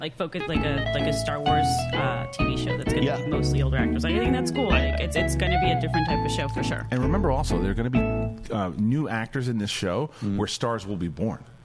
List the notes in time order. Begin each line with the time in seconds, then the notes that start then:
0.40 G#4
0.55 A1 C#3 E3 A3 C#4 G#4 A4
0.78 D#5
0.86 E5
0.99 C#3 E3 A3 C#4 G#4 E5
1.46 E1 C#3 E3 A3 C#4 G#4 F#5
1.79 E5
1.93 C#3 E3 A3 C#4 G#4 C#5
2.39 B1 B2 F#3 A3 D#4 F#4 D#5
2.70 B4
2.86 B1 B2 F#3 A3 D#4 F#4 B4
3.33 C#2 B2 F#3 A3 D#4 F#4
3.79 D#2 B2 F#3 A3 D#4 F#4
4.09 F#4
4.25 E2 E3 F#3 B3 E4 G#4
4.56 G#4
4.70 D2 E3 F#3 B3 E4 G#4 E5
5.16 C#2 E3 F#3 B3 E4 G#4 E5
5.47 F#5
5.63 B1 E3 F#3 B3 E4 G#4
5.94 G#5
6.08 A1 B2 E3 A3 C#4 A4 A5
6.56 B2 E3 A3 C#4 A4
7.02 E1 B2 E3 A3 C#4 A4
7.50 B2 E3 A3 C#4 A4
7.95 A1 A2 B2 E3 A3 C#4 A4 E5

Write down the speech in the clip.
like focus like a like a Star Wars uh, TV show that's going to Yeah. be mostly older actors. Like, I think that's cool. Like it's it's going to be a different type of show for sure. And remember also, they're going to be uh, new actors in this show where stars will be born.